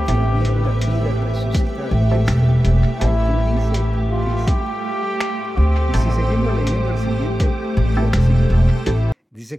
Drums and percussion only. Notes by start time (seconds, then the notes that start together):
0.08 closed hi-hat
0.45 closed hi-hat
0.81 closed hi-hat
1.55 kick, closed hi-hat
2.28 finger snap, closed hi-hat
2.65 closed hi-hat
3.01 closed hi-hat
3.74 closed hi-hat
4.47 kick, closed hi-hat
5.21 finger snap, closed hi-hat
5.94 closed hi-hat
6.67 closed hi-hat
7.40 kick, closed hi-hat
8.13 finger snap, closed hi-hat
8.86 closed hi-hat